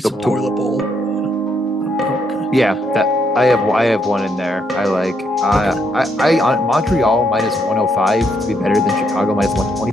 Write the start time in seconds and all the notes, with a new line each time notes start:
0.12 G#2, shaker
0.32 shaker
0.46 C4
0.65 shaker
0.79 D#4, cross-stick, shaker
0.99 shaker
1.13 C4
1.32 shaker
1.46 D#4, shaker
1.66 shaker
1.80 G#4
1.99 cross-stick, shaker
2.01 cross-stick
2.07 cross-stick
2.09 cross-stick
2.12 D#4, cross-stick, shaker
2.34 shaker
2.48 C4
2.58 shaker
2.82 C#3, shaker
3.02 shaker
3.05 shaker
3.09 shaker
3.13 G#3, shaker
3.17 shaker
3.22 shaker
3.26 shaker
3.31 shaker
3.35 shaker
3.50 C4, cross-stick, shaker
3.69 shaker
3.84 G#3
4.03 shaker
4.17 C4, shaker
4.27 shaker
4.36 shaker
4.43 shaker
4.51 F4
4.70 cross-stick, shaker
4.84 C4, shaker
5.04 shaker
5.18 G#3
5.37 shaker
5.52 D#3, kick, shaker
5.71 shaker
5.85 A#3
6.05 shaker
6.19 C#4, cross-stick, shaker
6.39 shaker
6.53 A#3
6.73 shaker
6.87 C#4, kick, shaker
7.21 F#4
7.39 cross-stick, shaker
7.54 C#4, shaker
7.88 A#3
8.07 shaker
8.21 F2, kick, shaker
8.41 shaker
8.55 G#3
8.75 shaker
8.88 C4, cross-stick, shaker
9.08 shaker
9.22 G#3
9.42 kick, shaker
9.56 C4, kick, shaker
9.76 shaker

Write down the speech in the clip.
some toilet bowl. You know. Um, okay. Yeah, that I have. I have one in there. I like. Uh, okay. I I on Montreal minus one hundred five to be better than Chicago minus one twenty